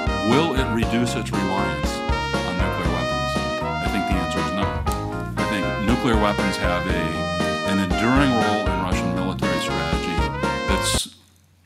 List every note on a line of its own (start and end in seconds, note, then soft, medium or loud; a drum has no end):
0.00 0.14 A#3 medium
0.00 0.29 C4 loud
0.00 0.15 D#4 medium
0.00 0.15 G4 medium
0.00 0.15 D#5 medium
0.06 0.44 G2 loud
0.06 0.17 G3 medium
0.06 0.18 A#3 medium
0.06 0.17 D#4 medium
0.06 0.18 A#4 medium
0.06 0.54 D#5 loud
0.06 kick loud
0.06 closed hi-hat medium
0.20 closed hi-hat soft
0.31 0.40 G3 loud
0.31 0.65 A#3 medium
0.31 0.40 A#3 loud
0.31 0.40 D#4 loud
0.31 0.65 D#4 medium
0.31 0.65 G4 medium
0.31 0.40 A#4 loud
0.31 0.66 A#4 medium
0.31 snare loud
0.31 closed hi-hat loud
0.31 tambourine loud
0.57 0.76 G#1 medium
0.57 0.74 G3 medium
0.57 0.73 A#3 medium
0.57 0.74 A#3 loud
0.57 0.74 D#4 loud
0.57 0.74 A#4 loud
0.57 kick medium
0.57 closed hi-hat medium
0.82 1.08 A#1 loud
0.82 1.55 A#2 medium
0.82 1.15 A#3 medium
0.82 0.98 A#3 loud
0.82 1.16 C#4 medium
0.82 1.16 F4 medium
0.82 1.16 C#5 loud
0.82 kick loud
0.82 snare loud
0.82 closed hi-hat loud
0.82 tambourine medium
1.07 1.45 C2 medium
1.07 1.24 F4 medium
1.07 closed hi-hat medium
1.33 1.66 A#3 medium
1.33 1.66 C#4 medium
1.33 1.49 D#4 medium
1.33 1.66 F4 medium
1.33 1.67 G4 medium
1.33 1.88 C5 loud
1.33 snare loud
1.33 closed hi-hat loud
1.33 tambourine loud
1.58 1.77 C#2 medium
1.58 1.69 F3 medium
1.58 1.69 A#3 medium
1.58 1.69 C#4 medium
1.58 1.74 F4 medium
1.58 1.69 A#4 loud
1.58 closed hi-hat medium
1.83 2.16 A#3 medium
1.83 2.17 C#4 medium
1.83 2.17 F4 medium
1.83 2.11 G#4 medium
1.83 2.17 C#5 medium
1.83 kick medium
1.83 snare loud
1.83 closed hi-hat medium
1.83 tambourine medium
1.97 muted fingered electric bass stroke soft
2.08 2.46 C#2 loud
2.08 2.19 F3 medium
2.08 2.20 A#3 medium
2.08 2.20 C#4 medium
2.08 2.25 D#4 medium
2.08 2.20 A#4 medium
2.08 2.64 A#4 loud
2.08 kick loud
2.08 closed hi-hat medium
2.22 closed hi-hat medium
2.33 2.42 F3 loud
2.33 2.42 A#3 loud
2.33 2.67 A#3 medium
2.33 2.42 C#4 medium
2.33 2.67 C#4 medium
2.33 2.68 F4 medium
2.33 2.42 A#4 loud
2.33 2.68 C#5 medium
2.33 snare loud
2.33 closed hi-hat loud
2.33 tambourine loud
2.47 closed hi-hat medium
2.59 2.78 G#1 medium
2.59 2.92 F#3 medium
2.59 2.92 A#3 medium
2.59 2.92 D#4 loud
2.59 2.76 F4 medium
2.59 2.92 A#4 loud
2.59 2.86 C5 medium
2.59 kick loud
2.59 closed hi-hat medium
2.84 3.03 B1 loud
2.84 3.57 B2 medium
2.84 3.18 B3 medium
2.84 3.01 B3 medium
2.84 3.18 D#4 medium
2.84 3.18 F#4 medium
2.84 3.19 D#5 medium
2.84 kick loud
2.84 snare loud
2.84 closed hi-hat medium
2.84 tambourine medium
2.88 3.59 D#5 loud
3.10 3.48 C#2 medium
3.10 3.26 B3 medium
3.10 closed hi-hat medium
3.34 3.51 A#3 medium
3.34 3.68 B3 medium
3.34 3.68 D#4 medium
3.34 3.69 F#4 medium
3.34 3.69 D#5 medium
3.34 snare loud
3.34 closed hi-hat medium
3.34 tambourine loud
3.49 snare soft
3.60 3.80 D#2 medium
3.60 3.72 F#3 medium
3.60 3.72 B3 medium
3.60 3.71 D#4 medium
3.60 3.77 D#4 medium
3.60 3.72 B4 medium
3.60 4.16 F5 loud
3.60 closed hi-hat medium
3.85 4.19 B3 medium
3.85 4.34 B3 loud
3.85 4.19 D#4 medium
3.85 4.19 F#4 medium
3.85 4.20 F5 medium
3.85 kick loud
3.85 snare medium
3.85 closed hi-hat medium
3.85 tambourine medium
3.99 muted fingered electric bass stroke soft
4.11 4.48 D#2 loud
4.11 4.22 F#3 medium
4.11 4.23 B3 medium
4.11 4.22 D#4 medium
4.11 4.23 B4 loud
4.11 4.63 D#5 loud
4.11 kick loud
4.11 closed hi-hat medium
4.36 4.45 F#3 medium
4.36 4.69 B3 medium
4.36 4.45 B3 loud
4.36 4.69 D#4 medium
4.36 4.45 D#4 loud
4.36 4.70 F#4 medium
4.36 4.45 B4 loud
4.36 4.70 D#5 medium
4.36 snare medium
4.36 tambourine loud
4.61 4.81 F#1 medium
4.61 4.77 F#3 medium
4.61 4.77 A#3 loud
4.61 4.78 B3 loud
4.61 4.78 D#4 loud
4.61 4.78 B4 loud
4.61 mid tom loud
4.75 floor tom medium
4.86 5.06 G#1 loud
4.86 5.59 G#2 medium
4.86 5.20 C4 medium
4.86 5.20 D#4 medium
4.86 5.02 G#4 loud
4.86 5.20 G#4 medium
4.86 5.21 D#5 loud
4.86 kick loud
4.86 snare loud
4.86 tambourine medium
4.86 splash medium
5.12 5.50 A#1 medium
5.12 5.28 F4 medium
5.12 closed hi-hat medium
5.37 5.70 C4 medium
5.37 5.53 D#4 medium
5.37 5.70 D#4 medium
5.37 5.48 D#4 medium
5.37 5.71 G#4 medium
5.37 5.49 G#4 loud
5.37 5.85 C5 loud
5.37 5.49 C5 medium
5.37 5.71 D#5 medium
5.37 snare loud
5.37 closed hi-hat loud
5.37 tambourine loud
5.52 snare soft
5.63 5.82 C2 loud
5.63 5.74 G#3 medium
5.63 5.74 C4 medium
5.63 5.74 D#4 medium
5.63 5.79 F4 medium
5.63 5.74 C5 loud
5.63 closed hi-hat medium
5.87 6.21 C4 medium
5.87 6.21 D#4 medium
5.87 6.21 G#4 medium
5.87 6.09 G#4 medium
5.87 6.22 C5 medium
5.87 kick medium
5.87 snare loud
5.87 closed hi-hat medium
5.87 tambourine medium
6.02 muted fingered electric bass stroke soft
6.08 6.15 A4 medium
6.13 6.51 C2 loud
6.13 6.24 G#3 medium
6.13 6.25 C4 medium
6.13 6.29 D#4 medium
6.13 6.25 D#4 medium
6.13 6.67 A#4 loud
6.13 6.25 C5 medium
6.13 kick loud
6.13 closed hi-hat medium
6.27 closed hi-hat medium
6.38 6.47 G#3 medium
6.38 6.71 C4 medium
6.38 6.47 C4 loud
6.38 6.72 D#4 medium
6.38 6.49 D#4 medium
6.38 6.47 D#4 loud
6.38 6.72 G#4 medium
6.38 6.50 G#4 medium
6.38 6.47 C5 loud
6.38 6.50 C5 medium
6.38 6.72 D#5 medium
6.38 snare loud
6.38 closed hi-hat loud
6.38 tambourine loud
6.52 closed hi-hat medium
6.64 6.83 C#2 medium
6.64 6.81 G#3 loud
6.64 6.81 C4 loud
6.64 6.80 D#4 medium
6.64 6.80 F4 loud
6.64 6.81 C5 loud
6.64 6.90 C5 medium
6.64 kick medium
6.64 closed hi-hat medium
6.89 7.08 D#2 loud
6.89 7.61 D#3 medium
6.89 7.22 A#3 medium
6.89 7.22 D#4 medium
6.89 7.06 D#4 medium
6.89 7.23 G4 medium
6.89 7.87 D#5 loud
6.89 7.23 D#5 medium
6.89 kick loud
6.89 snare loud
6.89 closed hi-hat loud
6.89 tambourine medium
7.14 7.52 F2 medium
7.14 7.31 C4 medium
7.14 closed hi-hat medium
7.39 7.73 A#3 medium
7.39 7.56 A#3 medium
7.39 7.50 D#4 medium
7.39 7.73 D#4 medium
7.39 7.51 G4 loud
7.39 7.73 G4 medium
7.39 7.51 A#4 loud
7.39 7.74 D#5 medium
7.39 snare loud
7.39 closed hi-hat loud
7.39 tambourine loud
7.64 7.84 G2 loud
7.64 7.77 G3 medium
7.64 7.76 A#3 medium
7.64 7.81 D#4 medium
7.64 7.76 D#4 medium
7.64 7.76 A#4 loud
7.64 closed hi-hat medium
7.90 8.23 A#3 medium
7.90 8.38 C4 medium
7.90 8.24 D#4 medium
7.90 8.24 G4 medium
7.90 8.24 D#5 medium
7.90 8.19 F5 loud
7.90 kick medium
7.90 snare medium
7.90 closed hi-hat medium
7.90 tambourine medium
8.04 muted fingered electric bass stroke medium
8.16 8.53 G2 loud
8.16 8.27 G3 medium
8.16 8.27 A#3 medium
8.16 8.27 D#4 medium
8.16 8.27 A#4 medium
8.16 8.67 D#5 loud
8.16 kick loud
8.16 closed hi-hat medium
8.40 8.50 G3 loud
8.40 8.74 A#3 medium
8.40 8.50 A#3 loud
8.40 8.52 D#4 medium
8.40 8.74 D#4 medium
8.40 8.50 D#4 loud
8.40 8.74 G4 medium
8.40 8.52 G4 medium
8.40 8.50 A#4 loud
8.40 8.53 A#4 loud
8.40 8.75 D#5 medium
8.40 snare loud
8.40 closed hi-hat medium
8.40 tambourine loud
8.54 closed hi-hat medium
8.66 8.85 G#1 medium
8.66 8.83 G3 loud
8.66 8.82 A#3 medium
8.66 8.83 A#3 loud
8.66 8.83 D#4 loud
8.66 8.83 A#4 loud
8.66 kick loud
8.66 closed hi-hat medium
8.91 9.17 A#1 loud
8.91 9.64 A#2 medium
8.91 9.24 A#3 medium
8.91 9.08 A#3 loud
8.91 9.25 C#4 medium
8.91 9.25 F4 medium
8.91 9.25 C#5 loud
8.91 kick loud
8.91 snare loud
8.91 closed hi-hat loud
8.91 tambourine medium
9.16 9.54 C2 loud
9.16 9.33 F4 medium
9.16 closed hi-hat medium
9.42 9.75 A#3 medium
9.42 9.75 C#4 medium
9.42 9.53 C#4 medium
9.42 9.58 D#4 medium
9.42 9.76 F4 medium
9.42 9.54 F4 loud
9.42 9.54 A#4 loud
9.42 9.76 C#5 medium
9.42 9.67 C#5 loud
9.42 snare loud
9.42 closed hi-hat loud
9.42 tambourine loud
9.55 snare soft
9.66 9.87 C#2 medium
9.66 9.78 F3 medium
9.66 9.78 A#3 medium
9.66 9.78 C#4 medium
9.66 9.84 F4 medium
9.66 10.16 G#4 loud
9.66 9.78 A#4 medium
9.66 closed hi-hat medium
9.92 10.25 A#3 medium
9.92 10.26 C#4 medium
9.92 10.26 F4 medium
9.92 10.26 G#4 medium
9.92 kick medium
9.92 snare loud
9.92 closed hi-hat medium
9.92 tambourine medium
10.06 muted fingered electric bass stroke soft
10.18 10.56 C#2 loud
10.18 10.29 F3 medium
10.18 10.29 A#3 medium
10.18 10.29 C#4 medium
10.18 10.35 D#4 medium
10.18 10.29 A#4 loud
10.18 10.26 A#4 loud
10.18 kick loud
10.18 closed hi-hat medium
10.34 10.98 C5 loud
10.43 10.52 F3 medium
10.43 10.76 A#3 medium
10.43 10.51 A#3 loud
10.43 10.51 C#4 loud
10.43 10.76 C#4 medium
10.43 10.54 C#4 medium
10.43 10.77 F4 medium
10.43 10.55 F4 medium
10.43 10.51 A#4 loud
10.43 10.77 A#4 medium
10.43 10.55 A#4 medium
10.43 snare loud
10.43 closed hi-hat loud
10.43 tambourine loud
10.68 10.94 G#1 medium
10.68 10.85 F3 medium
10.68 10.85 A#3 loud
10.68 10.85 C#4 loud
10.68 10.85 F4 medium
10.68 10.85 A#4 loud
10.68 kick loud
10.68 closed hi-hat medium
10.93 10.98 B1 loud
10.93 10.98 B2 medium
10.93 10.98 B3 medium
10.93 10.98 D#4 medium
10.93 kick loud
10.93 snare loud
10.93 closed hi-hat medium
10.93 tambourine medium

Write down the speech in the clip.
will it reduce its reliance on nuclear weapons? I think the answer is no. I think nuclear weapons have a, an enduring role in Russian military strategy that's